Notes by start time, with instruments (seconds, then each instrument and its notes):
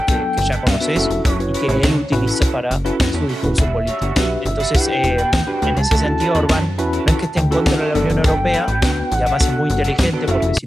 Already playing: soft synth lead G5
0.08 clean electric guitar F#3 B3 D4 A4, tine electric piano F#3 B3 D4 A4, kick, closed hi-hat
0.23 muted clean electric guitar stroke
0.37 analog synth bass G1, muted clean electric guitar stroke, closed hi-hat
0.52 clean electric guitar F#3 B3 D4 A4, closed hi-hat
0.67 analog synth bass G2, soft synth lead E5, kick, snare, closed hi-hat
0.80 clean electric guitar F#3 B3 D4 A4, tine electric piano B3 D4 F#4 B4
0.95 analog synth bass F#1, clean electric guitar F#3 C#4 E4 A4, tine electric piano C#4 E4 F#4 A4, closed hi-hat
1.10 analog synth bass F1, muted clean electric guitar stroke, closed hi-hat
1.24 analog synth bass F#1, clean electric guitar F#3 C#4 E4 A4, soft synth lead C#5, kick, closed hi-hat
1.39 tine electric piano C#4 E4 F#4 B4, muted clean electric guitar stroke, closed hi-hat
1.54 clean electric guitar F#3 C#4 E4 B4, closed hi-hat
1.68 analog synth bass A1, clean electric guitar F#3 C#4 E4 B4, closed hi-hat
1.83 analog synth bass C#2, clean electric guitar F#3 C#4 E4 A4, kick, snare, closed hi-hat
1.97 muted clean electric guitar stroke
2.12 analog synth bass A1, tine electric piano C#4 E4 F#4 B4, muted clean electric guitar stroke, closed hi-hat
2.26 clean electric guitar F#3 C#4 E4 A4, closed hi-hat
2.41 clean electric guitar F#3 C#4 E4 A4, kick, closed hi-hat
2.56 muted clean electric guitar stroke
2.70 analog synth bass F#1, muted clean electric guitar stroke, closed hi-hat
2.85 clean electric guitar F#3 C#4 E4 A4, tine electric piano C#4 E4 F#4 B4, closed hi-hat
3.00 analog synth bass F#2, kick, snare, closed hi-hat
3.14 analog synth bass E2, clean electric guitar F#3 C#4 E4 A4
3.28 clean electric guitar F#3 C#4 E4 A4, open hi-hat
3.43 analog synth bass D#1, tine electric piano C#4 E4 F#4 B4, muted clean electric guitar stroke, closed hi-hat
3.57 analog synth bass E1, clean electric guitar G3 D4 F#4 B4, soft synth lead E5, kick, closed hi-hat
3.72 muted clean electric guitar stroke
3.87 clean electric guitar G3 D4 F#4 C#5, closed hi-hat
4.01 analog synth bass G1, clean electric guitar G3 D4 F#4 C#5, closed hi-hat
4.16 analog synth bass B1, clean electric guitar G3 D4 F#4 B4, tine electric piano D4 F#4 G4 B4, kick, snare, closed hi-hat
4.30 muted clean electric guitar stroke
4.45 analog synth bass G1, soft synth lead E5, muted clean electric guitar stroke, closed hi-hat
4.59 clean electric guitar G3 D4 F#4 B4, closed hi-hat
4.74 clean electric guitar G3 D4 F#4 B4, tine electric piano D4 E4 G4 B4, soft synth lead G5, kick, closed hi-hat
4.89 muted clean electric guitar stroke
5.03 analog synth bass E1, muted clean electric guitar stroke, closed hi-hat
5.18 clean electric guitar G3 D4 F#4 B4, closed hi-hat
5.33 analog synth bass E2, kick, snare, closed hi-hat
5.47 clean electric guitar G3 D4 F#4 B4, tine electric piano D4 F#4 G4 B4
5.62 analog synth bass D2, clean electric guitar G3 D4 F#4 B4, closed hi-hat
5.76 analog synth bass C#2, soft synth lead A5, muted clean electric guitar stroke, closed hi-hat
5.91 analog synth bass D2, clean electric guitar F#3 C#4 E4 A4, kick, closed hi-hat
6.05 tine electric piano C#4 E4 F#4 A4, muted clean electric guitar stroke
6.20 clean electric guitar F#3 C#4 E4 B4, closed hi-hat
6.34 analog synth bass E2, clean electric guitar F#3 C#4 E4 B4, closed hi-hat
6.49 analog synth bass F#2, clean electric guitar F#3 C#4 E4 A4, kick, snare, closed hi-hat
6.64 muted clean electric guitar stroke
6.78 analog synth bass E2, tine electric piano C#4 E4 F#4 B4 B5, muted clean electric guitar stroke, closed hi-hat
6.93 clean electric guitar F#3 C#4 E4 A4, closed hi-hat
7.08 clean electric guitar F#3 C#4 E4 A4, tine electric piano A5, kick, closed hi-hat
7.22 tine electric piano A5, muted clean electric guitar stroke, closed hi-hat
7.36 analog synth bass D2, tine electric piano G5, muted clean electric guitar stroke, closed hi-hat
7.50 clean electric guitar F#3 C#4 E4 A4, tine electric piano C#4 E4 F#4 A4, closed hi-hat
7.66 analog synth bass D3, tine electric piano F#5, kick, snare, closed hi-hat
7.80 clean electric guitar F#3 C#4 E4 A4, tine electric piano E5
7.94 analog synth bass G1, clean electric guitar F#3 B3 D4 A4, tine electric piano F#3 B3 D4 A4 D5, closed hi-hat
8.09 analog synth bass F#1, muted clean electric guitar stroke, closed hi-hat
8.23 analog synth bass G1, clean electric guitar F#3 B3 D4 A4, soft synth lead G5, kick, closed hi-hat
8.38 muted clean electric guitar stroke
8.53 clean electric guitar F#3 B3 D4 B4, closed hi-hat
8.68 analog synth bass A1, clean electric guitar F#3 B3 D4 B4, closed hi-hat
8.82 analog synth bass D2, clean electric guitar F#3 B3 D4 A4, tine electric piano B3 D4 F#4 B4, kick, snare, closed hi-hat
8.97 muted clean electric guitar stroke
9.11 analog synth bass A1, soft synth lead F#5, muted clean electric guitar stroke, closed hi-hat
9.26 clean electric guitar F#3 B3 D4 A4, closed hi-hat
9.40 clean electric guitar F#3 B3 D4 A4, tine electric piano B3 D4 F#4 A4, soft synth lead F#5, kick, closed hi-hat
9.55 muted clean electric guitar stroke
9.70 analog synth bass G1, muted clean electric guitar stroke, closed hi-hat
9.84 clean electric guitar F#3 B3 D4 A4, closed hi-hat
9.98 analog synth bass G2, kick, snare, closed hi-hat
10.13 clean electric guitar F#3 B3 D4 A4, tine electric piano B3 D4 F#4 B4
10.27 analog synth bass F#1, clean electric guitar A3 C#4 E4 A4, tine electric piano C#4 E4 F#4 A4, soft synth lead E5, closed hi-hat
10.42 analog synth bass F1, muted clean electric guitar stroke, closed hi-hat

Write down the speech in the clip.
que, ya conoces y que él utiliza para su discurso político. Entonces, eh, en ese sentido, Orbán no es que esté en contra de la Unión Europea, y además es muy inteligente porque si